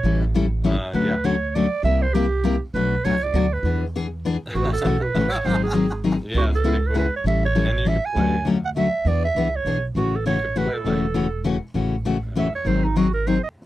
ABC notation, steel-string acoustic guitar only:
X:1
M:3/4
L:1/8
Q:"Swing" 1/4=200
K:A
V:1 name="Steel-string acoustic guitar"
[E,=G,CEA] z [E,G,CEA] z [E,G,CEA] z | [D,F,A,CF] z [D,F,A,CF] z [D,F,A,CF] z | [=C,=G,_B,E=G] z [C,G,B,EG] z [C,G,B,EG] z | [B,,F,A,DF] z [B,,F,A,DF] z [B,,F,A,DF] z |
[E,B,DG] z [E,B,DG] z [E,B,DG] z | [C,E,A,CF] z [C,E,A,CF] z [C,E,A,CF] z | [^D,F,^B,^DG] z [D,F,B,DG] z [D,F,B,DG] z | [C,G,B,EG] z [C,G,B,EG] z [C,G,B,EG] z |
[E,=G,CEA] z [E,G,CEA] z [E,G,CEA] z | [D,F,A,CF] z [D,F,A,CF] z [D,F,A,CF] z | [E,B,DG] z [E,B,DG] z [E,B,DG] z | [C,E,A,CF] z [C,E,A,CF] z [C,E,A,CF] z |
[C,E,A,CF] z [C,E,A,CF] z [C,E,A,CF] z | [C,E,A,CF] z [C,E,A,CF] z [C,E,A,CF] z | [^D,F,^B,^DG] z [D,F,B,DG] z [D,F,B,DG] z |]